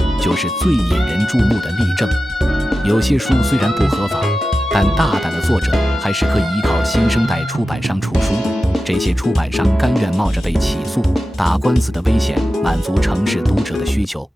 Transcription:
Already playing: lead electric guitar B4
0.00 analog synth bass F#1, upright piano F#3 A3 C#4 D#4, kick, closed hi-hat
0.18 clean electric guitar D#4 A4 C#5, closed hi-hat
0.31 lead electric guitar C#5, snare
0.48 closed hi-hat
0.60 analog synth bass C#2, lead electric guitar D#5, closed hi-hat
0.79 analog synth bass A#1, closed hi-hat
0.90 analog synth bass B1, upright piano F#3 A3 C#4 F#4, lead electric guitar F#5, kick, closed hi-hat
1.09 closed hi-hat
1.20 analog synth bass B2, closed hi-hat
1.39 analog synth bass B2, kick, closed hi-hat
1.51 snare
1.69 analog synth bass F#2, closed hi-hat
1.80 analog synth bass F#2, closed hi-hat
1.99 clean electric guitar D#4 A4 C#5, closed hi-hat
2.11 kick, closed hi-hat
2.29 analog synth bass F#1, closed hi-hat
2.40 analog synth bass F#1, upright piano F#3 A3 C#4 D4, kick, closed hi-hat
2.48 upright piano D#4
2.60 closed hi-hat
2.71 analog synth bass F#1, snare
2.89 clean electric guitar D#4 A4 C#5, closed hi-hat
3.02 analog synth bass C2, closed hi-hat
3.20 clean electric guitar D#4 A4 C#5, closed hi-hat
3.26 lead electric guitar F#5
3.31 analog synth bass C#2, upright piano E3 F3 G#3 B3, lead electric guitar F5, kick, closed hi-hat
3.51 closed hi-hat
3.61 analog synth bass C#3, clean electric guitar F4 B4 F5, lead electric guitar E5, closed hi-hat
3.80 analog synth bass C#3, tenor saxophone G#4, kick, closed hi-hat
3.93 snare
4.10 analog synth bass G#2, clean electric guitar F4 B4 E5, closed hi-hat
4.22 analog synth bass G#2, tenor saxophone G#4, lead electric guitar C#5, closed hi-hat
4.41 clean electric guitar F4 B4 E5, closed hi-hat
4.53 kick, closed hi-hat
4.71 analog synth bass G#1, clean electric guitar F4 B4 E5, tenor saxophone G#4, closed hi-hat
4.82 analog synth bass G#1, upright piano F3 G#3 B3 E4, kick, closed hi-hat
5.01 clean electric guitar F4 B4 E5, closed hi-hat
5.13 tenor saxophone G#4, lead electric guitar F#5, snare
5.31 snare, closed hi-hat
5.43 analog synth bass E2, closed hi-hat
5.61 analog synth bass C2, closed hi-hat
5.73 analog synth bass C#2, upright piano F3 G#3 B3 E4, clean electric guitar F4 B4 E5, tenor saxophone G#4, lead electric guitar F5, kick, snare, crash
6.21 analog synth bass C#2, upright piano F3 G#3 B3 E4, clean electric guitar F4 B4 E5, tenor saxophone G#4, kick, snare
6.63 analog synth bass C#2, upright piano F3 G#3 B3 E4, clean electric guitar F4 B4 E5, tenor saxophone G#4, kick, snare
6.94 analog synth bass C#2, upright piano F3 G#3 B3 E4, clean electric guitar F4 B4 E5, tenor saxophone G#4, kick, snare, crash
7.25 mid tom
7.55 mid tom
7.73 floor tom
7.84 floor tom
8.03 floor tom
8.14 analog synth bass F#1, upright piano G#3 A3 C#4 E4, kick, crash
8.33 closed hi-hat
8.44 analog synth bass F#2, clean electric guitar A3 E4 A4, closed hi-hat
8.63 analog synth bass F#2, kick, closed hi-hat
8.75 snare
8.93 analog synth bass B1, clean electric guitar A3 E4 G#4, closed hi-hat
9.05 analog synth bass B1, closed hi-hat
9.24 clean electric guitar A3 E4 G#4, closed hi-hat
9.35 kick, closed hi-hat
9.53 analog synth bass C#2, clean electric guitar A3 E4 G#4, closed hi-hat
9.64 analog synth bass C#2, upright piano G#3 A3 C#4 E4, kick, closed hi-hat
9.84 clean electric guitar A3 E4 G#4, closed hi-hat
9.96 snare
10.13 snare, closed hi-hat
10.25 analog synth bass A1, open hi-hat
10.43 analog synth bass F1, closed hi-hat
10.55 analog synth bass F#1, upright piano G#3 A3 C#4 E4, kick, closed hi-hat
10.62 upright piano F#4
10.74 closed hi-hat
10.85 analog synth bass F#2, closed hi-hat
11.04 analog synth bass F#2, kick, closed hi-hat
11.16 snare
11.34 analog synth bass C#2, closed hi-hat
11.45 analog synth bass C#2, closed hi-hat
11.64 clean electric guitar A3 E4 G#4, closed hi-hat
11.76 kick, closed hi-hat
11.94 analog synth bass C#2, closed hi-hat
12.06 analog synth bass C#2, upright piano G#3 A3 C#4 F#4, kick, closed hi-hat
12.24 closed hi-hat
12.36 analog synth bass B1, clean electric guitar A3 E4 G#4, upright piano C#4 E4, snare
12.54 clean electric guitar A3 E4 G#4, upright piano E4 G#4, closed hi-hat
12.66 analog synth bass G1, upright piano G#4 B4, open hi-hat
12.85 upright piano A4 C#5, closed hi-hat
12.96 analog synth bass G#1, upright piano G#3 B3 D#4 F#4, kick, closed hi-hat
13.15 closed hi-hat
13.26 analog synth bass G#2, clean electric guitar B3 F#4 B4, closed hi-hat
13.45 analog synth bass G#2, kick, closed hi-hat
13.57 snare
13.74 analog synth bass C#2, clean electric guitar B3 F#4 G#4, closed hi-hat
13.87 analog synth bass C#2, closed hi-hat

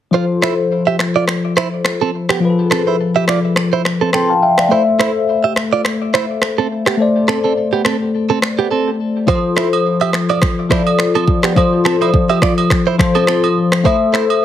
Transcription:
0.11 tine electric piano F3 F4 A4, clean electric guitar F4 C5
0.16 tine electric piano C5
0.42 clean electric guitar E4 C5, finger snap, cross-stick
0.87 clean electric guitar G4 E5
0.99 finger snap, cross-stick
1.16 clean electric guitar F4 D5
1.28 finger snap, cross-stick
1.57 clean electric guitar E4 C5, finger snap, cross-stick
1.85 finger snap, cross-stick
2.01 clean electric guitar C4 A4
2.29 clean electric guitar B3 G4, finger snap, cross-stick
2.40 tine electric piano F3 F4 G#4
2.45 tine electric piano B4
2.50 tine electric piano A4
2.71 clean electric guitar C4 A4, finger snap, cross-stick
2.87 clean electric guitar E4 C5
3.16 clean electric guitar G4 E5
3.28 clean electric guitar F4 D5, finger snap, cross-stick
3.56 finger snap, cross-stick
3.73 clean electric guitar E4 C5
3.85 finger snap, cross-stick
4.01 clean electric guitar C4 A4
4.13 clean electric guitar C4 A4, tine electric piano G5 A5 C6, finger snap, cross-stick
4.30 tine electric piano F5 A5
4.42 tine electric piano E5 F5 G5
4.58 tine electric piano D5 F5, finger snap, cross-stick
4.68 tine electric piano A3 A4 C5, clean electric guitar E4 C5
4.74 tine electric piano E5
4.99 clean electric guitar E4 C5, finger snap, cross-stick
5.44 clean electric guitar G4 E5
5.56 finger snap, cross-stick
5.73 clean electric guitar F4 D5
5.85 finger snap, cross-stick
6.14 clean electric guitar E4 C5, finger snap, cross-stick
6.42 finger snap, cross-stick
6.58 clean electric guitar C4 A4
6.86 clean electric guitar B3 G4, finger snap, cross-stick
6.97 tine electric piano A3 A4 C5
7.02 tine electric piano D5
7.28 clean electric guitar C4 A4, finger snap, cross-stick
7.44 clean electric guitar C4 A4
7.73 clean electric guitar B3 G4
7.85 clean electric guitar C4 A4, finger snap, cross-stick
8.30 clean electric guitar C4 A4
8.42 finger snap, cross-stick
8.59 clean electric guitar B3 G4
8.71 clean electric guitar C4 A4
9.27 tine electric piano F3 F4 G4 C5, clean electric guitar F4 C5, kick, high agogo
9.35 tine electric piano A4
9.57 clean electric guitar E4 C5, finger snap, cross-stick
9.73 high agogo
10.01 clean electric guitar G4 E5, high agogo
10.13 finger snap, cross-stick
10.29 clean electric guitar F4 D5, high agogo
10.42 finger snap, kick, cross-stick
10.69 tine electric piano F3 F4 A4 D5, clean electric guitar E4 C5, finger snap, kick, cross-stick
10.87 high agogo
10.99 finger snap, cross-stick
11.15 clean electric guitar C4 A4, high agogo
11.28 kick
11.43 clean electric guitar B3 G4, finger snap, cross-stick
11.55 tine electric piano F3 F4 A4 C5, kick, high agogo
11.85 clean electric guitar C4 A4, finger snap, cross-stick
12.01 clean electric guitar E4 C5, high agogo
12.14 kick
12.29 clean electric guitar G4 E5, high agogo
12.42 clean electric guitar F4 D5, finger snap, kick, cross-stick
12.58 high agogo
12.70 finger snap, kick, cross-stick
12.87 clean electric guitar E4 C5
12.98 tine electric piano F3 F4 A4 C5, finger snap, kick, cross-stick
13.15 clean electric guitar C4 A4, high agogo
13.27 clean electric guitar C4 A4, finger snap, cross-stick
13.44 high agogo
13.72 finger snap, cross-stick
13.84 tine electric piano A3 A4 C5 E5, clean electric guitar E4 C5, kick, high agogo
14.14 clean electric guitar E4 C5, finger snap, cross-stick
14.30 high agogo

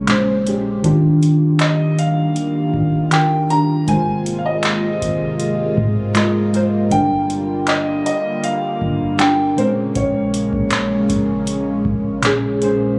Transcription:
Already playing: 808-style bass A#1, analog synth pad C#3 G#3 A#3 C#4
0.07 synth keys A#2 G#3 C#4 C5, clap, closed hi-hat
0.45 synth keys A#2 G#3 C#4 G4, closed hi-hat
0.83 808-style bass D#1, synth keys D#3 D4 F4 G4, analog synth pad D#3 G3 A#3 F4, kick, closed hi-hat
1.23 closed hi-hat
1.59 grand piano D#5, clap, closed hi-hat
1.99 grand piano F5, closed hi-hat
2.36 closed hi-hat
2.74 808-style bass D#1, kick
3.11 synth keys D#3 D4 F4 A#4, grand piano G5, clap, closed hi-hat
3.49 synth keys D#3 D4 F4, grand piano A#5, closed hi-hat
3.53 synth keys G4
3.87 808-style bass G#1, analog synth pad C3 G#3 A#3, synth keys G#3 F4 A#4 C5, grand piano G#5, kick, closed hi-hat
4.26 closed hi-hat
4.38 grand piano F5
4.46 grand piano D#5
4.63 clap, closed hi-hat
5.02 808-style bass G#1, kick, closed hi-hat
5.40 closed hi-hat
5.77 808-style bass G#2, kick
6.15 synth keys G#3 F4 A#4 D#5, clap, closed hi-hat
6.53 synth keys G#3 F4 A#4 C5, closed hi-hat
6.91 808-style bass G1, analog synth pad D3 G3, synth keys G3 D4 F4 A#4, grand piano G5, kick, closed hi-hat
7.30 closed hi-hat
7.67 grand piano D#5, clap, closed hi-hat
8.06 grand piano D#5, closed hi-hat
8.44 grand piano F5, closed hi-hat
8.81 808-style bass G1, kick
9.18 synth keys G3 D4 F4, grand piano G5, clap, closed hi-hat
9.22 synth keys A#4
9.56 synth keys A#2 G#3 C4 A#4, analog synth pad C#3 G#3 C#4, grand piano C5, closed hi-hat
9.65 synth keys C#4
9.95 808-style bass A#1, grand piano C#5, kick, closed hi-hat
10.34 closed hi-hat
10.53 808-style bass A#1, kick
10.71 clap, closed hi-hat
11.09 808-style bass A#1, kick, closed hi-hat
11.47 closed hi-hat
11.85 808-style bass A#1, kick
12.22 synth keys A#2 G#3 C#4 G#4, clap, closed hi-hat
12.60 synth keys A#2 G#3 C#4 C5, closed hi-hat

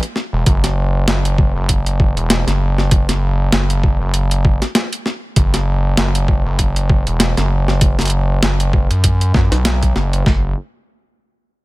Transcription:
0.03 closed hi-hat
0.16 snare
0.33 analog synth bass E1
0.46 analog synth bass F#1, kick, closed hi-hat
0.64 snare, closed hi-hat
1.07 analog synth bass F#1, snare, closed hi-hat
1.25 closed hi-hat
1.38 kick
1.56 analog synth bass F#1
1.69 kick, closed hi-hat
1.86 closed hi-hat
2.00 kick
2.17 analog synth bass E1, closed hi-hat
2.30 snare, closed hi-hat
2.47 analog synth bass F#1, snare, closed hi-hat
2.78 snare
2.91 kick, closed hi-hat
3.09 analog synth bass F#1, snare, closed hi-hat
3.52 analog synth bass F#1, snare, closed hi-hat
3.70 closed hi-hat
3.83 kick
4.01 analog synth bass F#1
4.14 closed hi-hat
4.31 closed hi-hat
4.45 kick
4.62 snare, closed hi-hat
4.75 snare, closed hi-hat
4.93 closed hi-hat
5.06 snare
5.36 analog synth bass F#1, kick, closed hi-hat
5.54 snare, closed hi-hat
5.97 analog synth bass F#1, snare, closed hi-hat
6.15 closed hi-hat
6.28 kick
6.46 analog synth bass F#1
6.59 kick, closed hi-hat
6.76 closed hi-hat
6.90 kick
7.07 analog synth bass E1, closed hi-hat
7.20 snare, closed hi-hat
7.37 analog synth bass F#1, snare, closed hi-hat
7.68 snare
7.81 kick, closed hi-hat
7.99 analog synth bass F#1, snare, closed hi-hat
8.01 closed hi-hat
8.05 closed hi-hat
8.08 closed hi-hat
8.10 closed hi-hat
8.43 analog synth bass F#1, snare, closed hi-hat
8.60 closed hi-hat
8.73 kick
8.91 analog synth bass F#2, closed hi-hat
9.04 kick, closed hi-hat
9.21 closed hi-hat
9.34 analog synth bass F#2, kick, snare
9.52 analog synth bass B1, snare, closed hi-hat
9.65 snare, closed hi-hat
9.83 kick, closed hi-hat
9.95 analog synth bass F#1, snare
10.13 closed hi-hat
10.26 analog synth bass F#1, kick, snare

